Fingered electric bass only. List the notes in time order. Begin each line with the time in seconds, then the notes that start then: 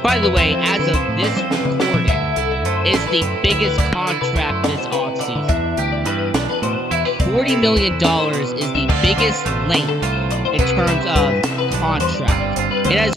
0.09 F2
0.51 F3
0.79 D3
1.08 A2
1.94 F3
2.08 D2
2.37 C2
2.65 F#2
2.93 A1
3.22 F#2
3.50 D2
3.93 D3
4.22 C3
4.50 F#2
5.35 D3
5.49 E2
5.78 D2
6.06 G2
6.34 B1
6.62 A2
6.91 E2
7.20 C2
7.34 C3
7.62 A2
7.91 E2
8.75 C2
8.89 D2
9.17 D2
9.46 A1
9.74 D3
10.02 C2
10.31 B1
10.59 C2
10.86 C2
11.15 G2
11.44 C3
11.72 B1
12.00 E2
12.28 G1
12.57 G1
12.85 D2